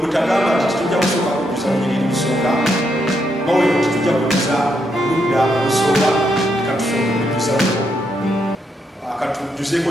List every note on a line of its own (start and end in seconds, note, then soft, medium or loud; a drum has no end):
0.21 1.83 G3 medium
0.21 0.74 A#3 medium
0.21 1.83 A#3 medium
0.21 5.10 D4 medium
0.21 1.83 A4 medium
1.03 snare loud
1.64 1.91 G3 medium
1.85 3.48 D#3 medium
1.85 3.48 C4 medium
1.85 5.11 G4 medium
2.06 3.42 A#3 loud
2.67 snare loud
3.08 snare soft
3.49 8.39 A#2 medium
3.49 5.12 A3 medium
3.49 4.03 D4 loud
4.32 snare loud
4.93 5.19 F4 medium
5.14 6.77 G3 medium
5.14 6.77 D#4 medium
5.14 6.77 G4 medium
5.34 6.70 G4 loud
5.96 snare loud
6.37 snare soft
6.78 8.41 G3 medium
6.78 7.32 A#3 loud
6.78 8.55 D4 medium
6.78 8.41 A4 medium
7.60 snare loud
8.22 8.48 G3 medium
8.43 8.55 C3 medium
8.43 8.55 D#3 medium
8.43 8.55 G4 medium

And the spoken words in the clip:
mutagamba nti titujja kusooka kujjuza lunyiriri lusooka mawe titujja kujjuza ludda olusooka katusooke kujjuza luno katujjuzeko